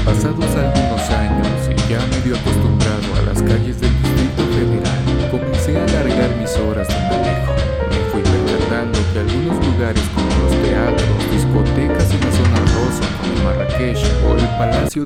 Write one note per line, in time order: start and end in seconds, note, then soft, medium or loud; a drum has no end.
0.06 0.40 A#1 medium
0.06 0.27 E3 medium
0.06 0.27 G#3 medium
0.06 0.27 A#3 medium
0.06 0.27 D#4 medium
0.06 kick soft
0.06 snare soft
0.40 0.74 B1 medium
0.40 0.61 D#3 medium
0.40 0.61 G#3 medium
0.40 0.61 A#3 medium
0.40 0.61 C#4 medium
0.40 0.62 B4 medium
0.40 0.61 D#5 medium
0.40 brush sweep medium
0.40 kick soft
0.40 snare soft
0.63 0.95 C#5 medium
0.63 0.98 F5 medium
0.75 1.08 D#2 medium
0.75 kick soft
0.75 snare medium
0.75 hi-hat pedal medium
0.96 1.11 F#5 medium
0.96 snare soft
1.00 1.11 D#5 medium
1.08 1.42 C#2 medium
1.08 1.43 D#5 medium
1.08 1.42 G#5 medium
1.08 kick soft
1.08 snare soft
1.30 1.42 E3 medium
1.30 1.42 G#3 medium
1.30 1.42 A#3 medium
1.30 1.42 C4 medium
1.43 1.77 C2 medium
1.43 2.09 C5 medium
1.43 2.08 D#5 medium
1.43 brush sweep soft
1.43 kick soft
1.43 snare soft
1.77 2.11 A#1 medium
1.77 kick soft
1.77 snare medium
1.77 hi-hat pedal medium
1.98 snare soft
2.11 2.45 F#1 medium
2.11 kick soft
2.11 snare medium
2.11 hi-hat pedal medium
2.33 snare soft
2.45 2.79 F1 medium
2.45 2.66 G3 medium
2.45 2.66 G#3 medium
2.45 2.66 C4 medium
2.45 2.66 D#4 medium
2.45 brush sweep soft
2.45 kick soft
2.45 snare soft
2.80 3.13 G1 medium
2.80 kick soft
2.80 snare medium
2.80 hi-hat pedal medium
3.01 snare soft
3.13 3.47 G#1 medium
3.13 kick soft
3.13 snare soft
3.35 3.47 F3 medium
3.35 3.47 G#3 medium
3.35 3.48 C4 medium
3.35 3.48 F4 medium
3.48 3.81 A#1 medium
3.48 brush sweep soft
3.48 kick soft
3.48 snare soft
3.82 4.15 C2 medium
3.82 kick soft
3.82 snare soft
4.03 4.15 F3 medium
4.03 4.15 G#3 medium
4.03 4.15 C4 medium
4.03 4.16 D4 medium
4.03 snare soft
4.16 4.49 D2 medium
4.16 kick soft
4.16 snare medium
4.16 hi-hat pedal soft
4.37 4.82 A#2 medium
4.37 4.83 F3 medium
4.37 4.83 A3 medium
4.37 4.83 C4 medium
4.37 4.83 F4 medium
4.37 snare soft
4.50 4.83 A#1 medium
4.50 brush sweep soft
4.50 kick soft
4.50 snare soft
4.84 5.18 C2 medium
4.84 kick soft
4.84 snare medium
4.84 hi-hat pedal medium
5.06 5.18 F3 medium
5.06 5.18 A3 medium
5.06 5.18 C4 medium
5.06 5.18 D4 medium
5.06 snare soft
5.18 5.52 D#2 medium
5.18 kick soft
5.18 snare soft
5.23 5.42 D5 medium
5.42 5.54 C5 medium
5.53 5.73 E2 medium
5.53 5.76 B4 medium
5.53 brush sweep soft
5.53 kick soft
5.53 snare soft
5.74 6.06 F#3 medium
5.74 6.07 G#3 medium
5.74 6.07 B3 medium
5.74 6.07 D4 medium
5.74 5.87 D5 medium
5.74 muted upright bass stroke soft
5.87 6.07 C#2 medium
5.87 kick soft
5.87 snare medium
5.87 hi-hat pedal medium
5.92 6.10 C#5 medium
6.08 6.20 F#3 medium
6.08 6.20 G#3 soft
6.08 6.20 B3 soft
6.08 6.20 D4 medium
6.08 6.22 E5 medium
6.08 muted upright bass stroke soft
6.08 snare soft
6.21 6.41 B1 medium
6.21 6.43 D5 medium
6.21 kick soft
6.21 snare soft
6.42 6.56 B4 medium
6.42 muted upright bass stroke soft
6.55 6.88 D#2 medium
6.55 6.77 C#5 medium
6.55 brush sweep soft
6.55 kick soft
6.55 snare soft
6.79 6.90 D#5 medium
6.89 7.00 C#2 medium
6.89 7.12 F5 medium
6.89 kick soft
6.89 snare medium
6.89 hi-hat pedal medium
7.00 7.11 A#1 medium
7.10 7.22 F#1 medium
7.10 7.22 F#3 medium
7.10 7.22 A#3 medium
7.10 7.22 C#4 medium
7.10 7.22 F4 medium
7.10 7.24 D5 medium
7.10 snare soft
7.23 7.56 C2 medium
7.23 7.46 D#5 loud
7.23 kick soft
7.23 snare soft
7.48 7.59 C#5 medium
7.57 7.90 D2 medium
7.57 brush sweep soft
7.57 kick soft
7.57 snare soft
7.62 7.80 C5 medium
7.80 7.92 A#4 medium
7.91 8.11 A2 medium
7.91 kick soft
7.91 snare soft
7.96 8.14 A4 medium
8.12 8.25 G4 medium
8.12 muted upright bass stroke soft
8.24 8.45 F#2 medium
8.24 8.59 F#3 medium
8.24 8.59 A3 medium
8.24 8.60 C4 medium
8.24 8.59 D4 medium
8.24 kick soft
8.24 snare medium
8.24 hi-hat pedal soft
8.29 8.48 F#4 medium
8.45 8.47 G#4 medium
8.45 8.60 A4 medium
8.45 muted upright bass stroke soft
8.45 snare soft
8.59 8.92 G2 medium
8.59 8.79 F3 medium
8.59 8.79 A3 soft
8.59 8.79 A#3 soft
8.59 8.79 D4 medium
8.59 9.12 A#4 medium
8.59 brush sweep medium
8.59 kick soft
8.59 snare soft
8.93 9.26 F2 medium
8.93 kick soft
8.93 snare medium
8.93 hi-hat pedal medium
9.18 9.93 F4 medium
9.27 9.60 D#2 medium
9.27 kick soft
9.27 snare soft
9.50 9.61 G3 medium
9.50 9.61 A3 medium
9.50 9.61 C4 medium
9.50 9.61 D#4 medium
9.61 9.94 F2 medium
9.61 brush sweep soft
9.61 kick soft
9.61 snare soft
9.95 10.28 D2 medium
9.95 kick soft
9.95 snare medium
9.95 hi-hat pedal medium
10.16 10.28 G3 medium
10.16 10.28 A3 medium
10.16 10.28 C4 medium
10.16 10.28 D#4 medium
10.16 snare soft
10.28 10.62 C2 medium
10.28 10.31 B4 medium
10.28 kick soft
10.28 snare medium
10.28 hi-hat pedal medium
10.33 10.50 C4 medium
10.33 10.83 F4 medium
10.33 10.83 A4 medium
10.33 10.83 C5 medium
10.50 10.95 F3 medium
10.50 10.95 A3 medium
10.50 10.95 C4 medium
10.50 10.86 D4 medium
10.50 snare soft
10.63 10.96 A#1 medium
10.63 brush sweep soft
10.63 kick soft
10.63 snare soft
10.87 10.98 D4 medium
10.87 10.98 A4 medium
10.87 10.98 A#4 medium
10.87 10.98 D5 loud
10.97 11.17 A1 medium
10.97 kick soft
10.97 snare medium
10.97 hi-hat pedal medium
11.18 11.30 F3 medium
11.18 11.30 A3 medium
11.18 11.30 C4 medium
11.18 11.30 D4 medium
11.18 muted upright bass stroke soft
11.18 snare soft
11.31 11.64 C2 medium
11.31 kick soft
11.31 snare soft
11.35 11.52 A#3 soft
11.35 11.53 D4 soft
11.35 11.85 F4 soft
11.35 11.85 A#4 medium
11.53 11.97 F3 medium
11.53 11.97 A#3 medium
11.53 11.97 C4 medium
11.53 11.88 D4 medium
11.65 11.98 D2 medium
11.65 brush sweep medium
11.65 kick soft
11.65 snare soft
11.89 11.96 D4 medium
11.89 11.96 A4 medium
11.89 11.96 A#4 medium
11.89 11.96 D5 medium
11.99 12.32 G2 medium
11.99 hi-hat pedal medium
12.10 snare medium
12.21 12.32 F3 medium
12.21 12.32 A3 medium
12.21 12.32 C4 medium
12.21 12.32 D4 medium
12.21 floor tom medium
12.33 12.66 F2 medium
12.33 snare medium
12.44 floor tom medium
12.54 12.99 D#2 medium
12.54 12.99 F3 medium
12.54 12.99 G3 medium
12.54 12.99 A#3 medium
12.54 12.99 D4 medium
12.54 floor tom medium
12.67 13.00 D#2 medium
12.67 brush sweep soft
12.67 kick medium
12.67 snare soft
12.67 crash medium
13.01 13.34 D2 medium
13.01 kick soft
13.01 snare medium
13.01 hi-hat pedal soft
13.22 13.34 F3 medium
13.22 13.34 G3 soft
13.22 13.34 A#3 medium
13.22 13.34 C4 medium
13.22 snare soft
13.35 13.68 C2 medium
13.35 kick soft
13.35 snare soft
13.40 13.58 C5 medium
13.59 13.70 D5 medium
13.69 14.02 C#2 medium
13.69 brush sweep soft
13.69 kick soft
13.69 snare soft
13.73 13.92 D#5 loud
13.94 14.05 G#4 medium
14.03 14.36 B1 medium
14.03 kick soft
14.03 snare medium
14.03 hi-hat pedal medium
14.09 14.27 B4 medium
14.24 14.36 F3 medium
14.24 14.36 A#3 medium
14.24 14.36 B3 medium
14.24 14.36 D#4 medium
14.30 14.40 D#5 medium
14.37 14.70 A#1 medium
14.37 kick soft
14.37 snare soft
14.42 14.60 F5 medium
14.62 14.73 E5 medium
14.71 14.89 C#2 medium
14.71 14.89 F3 medium
14.71 14.89 G#3 medium
14.71 14.89 A#3 medium
14.71 14.89 C#4 medium
14.71 brush sweep medium
14.71 kick soft
14.71 snare soft
14.75 14.89 D#5 medium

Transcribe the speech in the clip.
Pasados algunos años y ya medio acostumbrado a las calles del Distrito Federal, comencé a alargar mis horas de manejo. Me fui percatando que algunos lugares como los teatros, discotecas en la zona rosa con el Marrakech o el Palacio